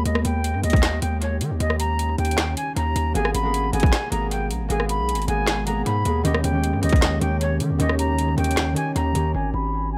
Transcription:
0.05 808-style bass D#2, ambient pad D#3 C#4 G4, flute D#5, closed hi-hat
0.15 cross-stick
0.25 808-style bass D#2, flute G5, closed hi-hat
0.44 closed hi-hat
0.54 808-style bass G2
0.64 808-style bass D#2, flute D#5, closed hi-hat
0.70 kick, closed hi-hat
0.76 closed hi-hat
0.83 snare, clap, closed hi-hat
1.02 808-style bass D#2, flute G5, closed hi-hat
1.22 flute C#5, closed hi-hat
1.41 808-style bass D#3, closed hi-hat
1.51 808-style bass D#2
1.60 808-style bass D#2, flute D#5, closed hi-hat
1.70 cross-stick
1.80 flute A#5, closed hi-hat
1.99 closed hi-hat
2.18 808-style bass D#2, flute G5, closed hi-hat
2.25 closed hi-hat
2.31 closed hi-hat
2.38 snare, clap, closed hi-hat
2.57 flute G#5, closed hi-hat
2.76 808-style bass D#2, flute A#5, closed hi-hat
2.96 808-style bass D#2, closed hi-hat
3.14 808-style bass G#1, ambient pad B2 G#3 G#4, harp A#3 B3 G#4, flute G#5, closed hi-hat
3.25 cross-stick
3.35 808-style bass G#1, flute B5, closed hi-hat
3.43 harp A#3 B3 G#4
3.54 closed hi-hat
3.72 808-style bass G#1, harp A#3 B3 G#4, flute G#5, closed hi-hat
3.80 kick, closed hi-hat
3.86 closed hi-hat
3.93 snare, clap, closed hi-hat
4.10 808-style bass G#1, harp A#3 B3 G#4, flute A#5, closed hi-hat
4.31 flute G5, closed hi-hat
4.51 808-style bass A#1, closed hi-hat
4.60 808-style bass G#1
4.68 808-style bass G#1, harp A#3 B3 G#4, flute G#5, closed hi-hat
4.80 cross-stick
4.89 flute B5, closed hi-hat
4.99 808-style bass B1
5.09 closed hi-hat
5.14 808-style bass G#1, closed hi-hat
5.22 closed hi-hat
5.27 808-style bass G#1, harp A#3 B3 G#4, flute G#5, closed hi-hat
5.47 snare, clap, closed hi-hat
5.66 harp A#3 B3 G#4, flute A#5, closed hi-hat
5.86 808-style bass G#2, flute B5, closed hi-hat
6.05 808-style bass D#2, harp A#3 B3 G#4, closed hi-hat
6.24 808-style bass D#2, harp D#3 C#4 G4, ambient pad D#3 C#4 G4, flute D#5, closed hi-hat
6.34 cross-stick
6.44 808-style bass D#2, flute G5, closed hi-hat
6.52 harp D#3 C#4 G4
6.64 closed hi-hat
6.73 808-style bass G2
6.81 808-style bass D#2, harp D#3 C#4 G4, flute D#5, closed hi-hat
6.89 kick, closed hi-hat
6.96 closed hi-hat
7.02 snare, clap, closed hi-hat
7.19 808-style bass D#2, harp D#3 C#4 G4, flute G5, closed hi-hat
7.41 flute C#5, closed hi-hat
7.60 808-style bass D#3, closed hi-hat
7.70 808-style bass D#2
7.79 808-style bass D#2, harp D#3 C#4 G4, flute D#5, closed hi-hat
7.89 cross-stick
7.99 flute A#5, closed hi-hat
8.18 closed hi-hat
8.36 808-style bass D#2, harp D#3 C#4 G4, flute G5, closed hi-hat
8.44 closed hi-hat
8.51 closed hi-hat
8.57 snare, clap, closed hi-hat
8.74 harp D#3 C#4 G4, flute G#5, closed hi-hat
8.96 808-style bass D#2, flute A#5, closed hi-hat
9.14 808-style bass D#2, harp D#3 C#4 G4, closed hi-hat
9.34 808-style bass G#1, flute G#5
9.54 808-style bass G#1, flute B5
9.92 flute G#5

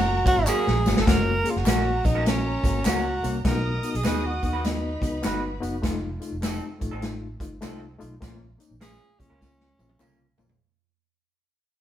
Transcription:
Already playing: fingered electric bass F#1, reed electric piano F#3 A#3 C#4 F#4, tenor saxophone F#4, violin section A#4 A#5
0.25 reed electric piano F#3 A#3 C#4 F#4, tenor saxophone F#4, kick, ride, tambourine
0.37 fingered electric bass G#1
0.47 reed electric piano F#3 A#3 C#4 F#4, clean electric guitar A#3 C#4 F#4 A#4, tenor saxophone G#4, clap, tambourine
0.67 fingered electric bass A#1, snare
0.85 fingered electric bass G#1, reed electric piano F#3 A#3 C#4 F#4, snare, tambourine
0.97 fingered electric bass G1, snare
1.01 tenor saxophone A4
1.06 fingered electric bass F#1, reed electric piano A#3 C#4 F#4, violin section A#4 A#5, tenor saxophone A#4, kick, snare, closed hi-hat, tambourine
1.44 reed electric piano A#3 C#4 G#4, closed hi-hat, tambourine
1.50 tenor saxophone F4
1.56 fingered electric bass F#1, tenor saxophone F#4, snare
1.66 fingered electric bass A#1, reed electric piano A#3 C#4 F#4, clean electric guitar A#3 C#4 F#4 A#4, snare, clap, closed hi-hat, tambourine
2.04 fingered electric bass A#1, reed electric piano A#3 C#4 F#4, tenor saxophone D#4, kick, closed hi-hat, tambourine
2.15 clean electric guitar A#3 C#4 F#4 A#4
2.26 reed electric piano A#3 C#4 F#4, tenor saxophone C#4, snare, closed hi-hat, tambourine
2.64 fingered electric bass G#1, reed electric piano A#3 C#4 F#4, kick, closed hi-hat, tambourine
2.85 fingered electric bass C#2, clean electric guitar A#3 C#4 F#4 A#4, reed electric piano A#3 C#4 F#4, tenor saxophone F#4, snare, clap, closed hi-hat, tambourine
3.23 fingered electric bass C2, reed electric piano A#3 C#4 F#4, closed hi-hat, tambourine
3.44 fingered electric bass B1, reed electric piano B3 D#4 F#4, tenor saxophone A#4, violin section D#5 D#6, kick, snare, closed hi-hat
3.83 reed electric piano B3 D#4 F#4, closed hi-hat, tambourine
3.95 fingered electric bass B1, tenor saxophone G#4, closed hi-hat
4.04 fingered electric bass D#2, reed electric piano B3 D#4 F#4, clean electric guitar B3 D#4 F#4 B4, snare, clap, closed hi-hat, tambourine
4.26 tenor saxophone F#4
4.42 fingered electric bass D#2, reed electric piano B3 D#4 F#4, kick, closed hi-hat, tambourine
4.53 clean electric guitar B3 D#4 F#4 B4
4.64 reed electric piano B3 D#4 F#4, tenor saxophone D#4, violin section B4 B5, snare, closed hi-hat, tambourine
5.01 fingered electric bass C#2, reed electric piano B3 D#4 F#4, kick, closed hi-hat, tambourine
5.22 fingered electric bass G1, reed electric piano B3 D#4 F#4, clean electric guitar B3 D#4 F#4 B4, snare, clap, closed hi-hat, tambourine
5.60 fingered electric bass F#1, reed electric piano B3 D#4 F#4, closed hi-hat, tambourine
5.82 fingered electric bass F1, reed electric piano A3 D#4 F4, kick, snare, closed hi-hat, tambourine
6.20 reed electric piano A3 D#4 F4, closed hi-hat, tambourine
6.32 fingered electric bass F1
6.41 clean electric guitar F3 C4 D#4 A4, reed electric piano A3 D#4 G4, snare, clap, closed hi-hat, tambourine
6.80 fingered electric bass A1, reed electric piano A3 D#4 F4, kick, closed hi-hat, tambourine
6.91 fingered electric bass A1, clean electric guitar F3 C4 D#4 A4
7.01 reed electric piano A3 D#4 F4, snare, closed hi-hat, tambourine
7.40 fingered electric bass G1, reed electric piano A3 D#4 F4, kick, closed hi-hat, tambourine
7.61 fingered electric bass C2, clean electric guitar F3 C4 D#4 A4, reed electric piano A3 D#4 F4, snare, clap, closed hi-hat, tambourine
7.98 fingered electric bass B1, reed electric piano A3 D#4 F4, closed hi-hat, tambourine
8.21 fingered electric bass A#1, reed electric piano A#3 C#4 F4, kick, snare, closed hi-hat, tambourine
8.58 reed electric piano A#3 C#4 D#4, closed hi-hat, tambourine
8.71 fingered electric bass A#1
8.80 reed electric piano A#3 C#4 F4, clean electric guitar A#3 C#4 F4 A#4, tenor saxophone G#4, snare, clap, closed hi-hat, tambourine
9.19 fingered electric bass C#2, reed electric piano A#3 C#4 F4, tenor saxophone C#4, kick, closed hi-hat, tambourine
9.30 fingered electric bass C#2, clean electric guitar A#3 C#4 F4 A#4
9.40 reed electric piano A#3 C#4 F4, kick, snare, tambourine
9.60 snare
9.78 fingered electric bass A#1, reed electric piano A#3 C#4 F4, high tom, tambourine
9.89 high tom
9.99 fingered electric bass C2, reed electric piano A#3 C#4 F4, clean electric guitar A#3 C#4 F4 A#4, clap, mid tom, tambourine
10.38 fingered electric bass B1, reed electric piano A#3 C#4 F4, floor tom, tambourine
10.49 floor tom

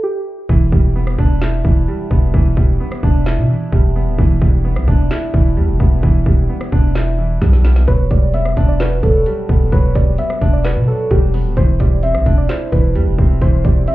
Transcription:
0.03 synth keys G4
0.49 808-style bass E1, grand piano E3, kick
0.72 808-style bass E1, grand piano G3, kick
0.96 grand piano B3
1.07 cross-stick
1.19 808-style bass E1, grand piano D4, kick
1.42 grand piano E4, snare, clap
1.65 808-style bass E1, grand piano E3, kick
1.88 grand piano G3
2.11 808-style bass E1, grand piano B3, kick
2.34 808-style bass E1, grand piano E3, kick
2.57 808-style bass E1, grand piano G3, kick
2.80 grand piano B3
2.92 cross-stick
3.03 808-style bass E1, grand piano D4, kick
3.26 grand piano E4, snare, clap
3.38 808-style bass B2
3.50 grand piano E3
3.72 808-style bass E1, grand piano G3, kick
3.96 grand piano B3
4.07 808-style bass D1
4.19 808-style bass E1, grand piano E3, kick
4.42 808-style bass E1, grand piano G3, kick
4.65 grand piano B3
4.76 808-style bass B1, cross-stick
4.88 808-style bass E1, grand piano D4, kick
5.11 grand piano E4, snare, clap
5.34 808-style bass E1, grand piano E3, kick
5.57 808-style bass E2, grand piano G3
5.69 808-style bass E1
5.80 808-style bass E1, grand piano B3, kick
6.03 808-style bass E1, grand piano E3, kick
6.26 808-style bass E1, grand piano G3, kick
6.49 grand piano B3
6.61 cross-stick
6.72 808-style bass E1, grand piano D4, kick
6.95 grand piano E4, snare, clap
7.19 grand piano E3
7.42 808-style bass B1, grand piano G3, kick, snare
7.53 snare
7.65 grand piano B3, snare
7.76 snare
7.88 808-style bass E1, grand piano F#3, synth keys B4, kick, closed hi-hat
8.11 808-style bass E1, grand piano G3, synth keys D5, kick, closed hi-hat
8.34 grand piano B3, synth keys E5, closed hi-hat
8.45 cross-stick
8.57 808-style bass E1, grand piano D4, kick, closed hi-hat
8.69 synth keys D5
8.80 grand piano F#4, synth keys B4, snare, clap, closed hi-hat
9.03 808-style bass E1, grand piano F#3, synth keys A4, kick, closed hi-hat
9.26 grand piano G3, closed hi-hat
9.49 808-style bass E1, grand piano B3, kick
9.72 808-style bass E1, grand piano F#3, synth keys B4, kick, closed hi-hat
9.95 808-style bass E1, grand piano G3, synth keys D5, kick, closed hi-hat
10.18 grand piano B3, synth keys E5, closed hi-hat
10.30 cross-stick
10.41 808-style bass E1, grand piano D4, kick, closed hi-hat
10.53 synth keys D5
10.65 grand piano F#4, synth keys B4, snare, clap, closed hi-hat
10.76 808-style bass B2
10.88 grand piano F#3, synth keys A4
11.11 808-style bass E1, grand piano G3, synth keys G4, kick, closed hi-hat
11.34 grand piano B3, open hi-hat
11.45 808-style bass D1
11.57 808-style bass E1, grand piano E3, synth keys C5, kick, closed hi-hat
11.80 808-style bass E1, grand piano G3, synth keys D5, kick, closed hi-hat
12.03 grand piano C4, synth keys E5, closed hi-hat
12.15 808-style bass B1, cross-stick
12.26 808-style bass E1, grand piano D4, kick, closed hi-hat
12.38 synth keys D5
12.49 grand piano E4, synth keys C5, snare, clap, closed hi-hat
12.72 808-style bass E1, grand piano E3, synth keys B4, kick, closed hi-hat
12.95 808-style bass E2, grand piano G3, closed hi-hat
13.07 808-style bass E1
13.19 808-style bass E1, grand piano C4, kick
13.42 808-style bass E1, grand piano E3, synth keys C5, kick, closed hi-hat
13.65 808-style bass E1, grand piano G3, synth keys D5, kick, closed hi-hat
13.88 grand piano C4, synth keys E5, closed hi-hat

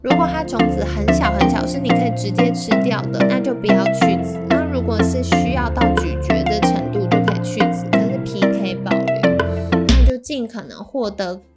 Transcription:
0.10 analog synth pad D2 D3 F4 C5, synth pluck F3 C4 D4 A4 F5
0.59 synth pluck F3 C4 D4 A4 F5
1.08 synth pluck F3 C4 D4 A4 E5
1.25 synth pluck F5
1.41 analog synth pad A#2 F3 D4, synth pluck F3 C4 D4 A#4 G5
1.89 synth pluck F3 C4 D4 A#4 F5
2.38 synth pluck F3 C4 D4 A#4 F5
2.71 analog synth pad C3 G3 E4 A#4, synth pluck G3 C4 E4 A#4 E5
3.20 synth pluck G3 C4 E4 A#4 D5
3.69 synth pluck G3 C4 E4 A#4 E5
3.86 synth pluck E5
4.01 analog synth pad F2 F3 A4, synth pluck F3 C4 E4 A4 F5
4.50 synth pluck F3 C4 E4 A4 E5
4.99 synth pluck F3 C4 E4 A4
5.32 analog synth pad D2 D3 F4 C5, synth pluck F3 C4 D4 A4 F5
5.81 synth pluck F3 C4 D4 A4 F5
5.97 cross-stick
6.30 synth pluck F3 C4 D4 A4 E5
6.46 synth pluck F5
6.62 analog synth pad A#2 F3 D4, synth pluck F3 C4 D4 A#4 G5
7.11 synth pluck F3 C4 D4 A#4 F5
7.28 cross-stick
7.60 synth pluck F3 C4 D4 A#4 F5, cross-stick
7.93 analog synth pad C3 G3 E4 A#4, synth pluck G3 C4 E4 A#4 E5
8.42 synth pluck G3 C4 E4 A#4 D5
8.91 synth pluck G3 C4 E4 A#4 E5
9.08 synth pluck E5
9.23 analog synth pad F2 F3 A4, synth pluck F3 C4 E4 A4 D5
9.40 cross-stick
9.72 synth pluck F3 C4 E4 A4
9.89 kick, snare

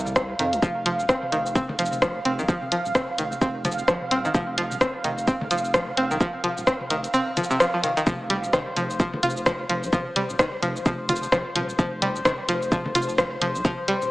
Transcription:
Already playing: sub bass C2, synth texture F5
0.06 high tom, cabasa
0.16 synth pluck C3, kick, cross-stick, cabasa
0.39 sub bass F2, synth pluck D#3, closed hi-hat, high tom, cabasa
0.53 sub bass C2, closed hi-hat, cabasa
0.62 sub bass F1, synth pluck F3, kick, cabasa
0.86 synth pluck F3, closed hi-hat, high tom
1.00 sub bass D#1, cabasa
1.09 synth pluck C4, kick, cross-stick, cabasa
1.23 high tom
1.32 sub bass F1, synth pluck D#3, closed hi-hat, cabasa
1.46 cabasa
1.55 synth pluck C4, kick, high tom, cabasa
1.69 sub bass F1, mid tom
1.79 sub bass F1, synth pluck F3, closed hi-hat, cabasa
1.86 cabasa
1.92 high tom, cabasa
2.02 synth pluck F3, kick, cross-stick, cabasa
2.25 sub bass F1, synth pluck C4, closed hi-hat, high tom
2.39 sub bass C2, synth pluck D#3, cabasa
2.48 synth pluck F3, kick, cabasa
2.62 high tom
2.72 synth pluck F3, closed hi-hat
2.85 sub bass D#1, cabasa
2.95 synth pluck C4, kick, cross-stick, high tom, cabasa
3.18 sub bass F1, synth pluck D#3, closed hi-hat, cabasa
3.32 high tom, cabasa
3.41 sub bass F1, synth pluck C4, kick, cabasa
3.65 synth pluck F3, closed hi-hat, mid tom, high tom, cabasa
3.72 cabasa
3.79 cabasa
3.88 sub bass A#1, synth pluck F3, kick, cross-stick, cabasa
4.02 high tom
4.11 sub bass D#1, synth pluck C4, closed hi-hat
4.25 synth pluck D#3, cabasa
4.34 sub bass F1, synth pluck F3, kick, high tom, cabasa
4.58 synth pluck F3, closed hi-hat
4.71 sub bass D#1, high tom, cabasa
4.81 synth pluck C4, kick, cross-stick, cabasa
5.04 sub bass F1, synth pluck D#3, closed hi-hat, high tom, cabasa
5.18 cabasa
5.28 synth pluck C4, kick, cabasa
5.41 sub bass F1, mid tom, high tom
5.51 sub bass F1, synth pluck F3, closed hi-hat, cabasa
5.58 cabasa
5.65 cabasa
5.74 synth pluck F3, kick, cross-stick, high tom, cabasa
5.97 sub bass F1, synth pluck C4, closed hi-hat
6.11 sub bass C2, synth pluck D#3, high tom, cabasa
6.21 synth pluck F3, kick, cabasa
6.44 synth pluck F3, closed hi-hat, high tom
6.58 sub bass D#1, cabasa
6.67 synth pluck C4, kick, cross-stick, cabasa
6.81 high tom
6.90 sub bass F1, synth pluck D#3, closed hi-hat, cabasa
7.04 closed hi-hat, cabasa
7.14 synth pluck C4, high tom, cabasa
7.37 synth pluck F3, closed hi-hat, mid tom, cabasa
7.44 cabasa
7.51 synth pluck C3, high tom, cabasa
7.60 synth pluck F3, cross-stick, cabasa
7.74 synth pluck F3
7.83 synth pluck D#3, closed hi-hat, high tom, cabasa
7.97 synth pluck D#3, closed hi-hat, cabasa
8.07 sub bass F1, synth pluck F3, synth texture C5, kick, high tom, cabasa
8.30 synth pluck G3, closed hi-hat, high tom
8.44 sub bass D#1, cabasa
8.53 synth pluck D#3, kick, cross-stick, high tom, cabasa
8.76 sub bass F1, synth pluck F3, closed hi-hat, high tom, cabasa
8.90 cabasa
9.00 synth pluck F3, kick, high tom, cabasa
9.13 sub bass F1, mid tom
9.23 sub bass F1, synth pluck F4, closed hi-hat, high tom, cabasa
9.30 cabasa
9.37 cabasa
9.46 synth pluck F3, kick, cross-stick, high tom, cabasa
9.69 sub bass F1, synth pluck F3, closed hi-hat, high tom
9.83 sub bass C2, cabasa
9.93 synth pluck F3, kick, high tom, cabasa
10.16 synth pluck G3, closed hi-hat, high tom
10.30 sub bass D#1, cabasa
10.39 synth pluck D#3, kick, cross-stick, high tom, cabasa
10.62 sub bass F1, synth pluck F3, closed hi-hat, high tom, cabasa
10.76 cabasa
10.86 sub bass F1, synth pluck F3, kick, high tom, cabasa
11.09 synth pluck F4, closed hi-hat, mid tom, high tom, cabasa
11.16 cabasa
11.23 cabasa
11.32 sub bass A#1, synth pluck F3, kick, cross-stick, high tom, cabasa
11.56 sub bass D#1, synth pluck F3, closed hi-hat, high tom
11.69 cabasa
11.79 sub bass F1, synth pluck F3, kick, high tom, cabasa
12.02 synth pluck G3, closed hi-hat, high tom
12.16 sub bass D#1, cabasa
12.25 synth pluck D#3, kick, cross-stick, high tom, cabasa
12.49 sub bass F1, synth pluck F3, closed hi-hat, high tom, cabasa
12.62 cabasa
12.72 synth pluck F3, kick, high tom, cabasa
12.86 sub bass F1, mid tom
12.95 sub bass F1, synth pluck F4, closed hi-hat, high tom, cabasa
13.02 cabasa
13.09 cabasa
13.18 synth pluck F3, kick, cross-stick, high tom, cabasa
13.42 sub bass F1, synth pluck F3, closed hi-hat, high tom
13.55 sub bass C2, cabasa
13.65 synth pluck F3, kick, high tom, cabasa
13.88 synth pluck G3, closed hi-hat, high tom
14.02 sub bass D#1, cabasa

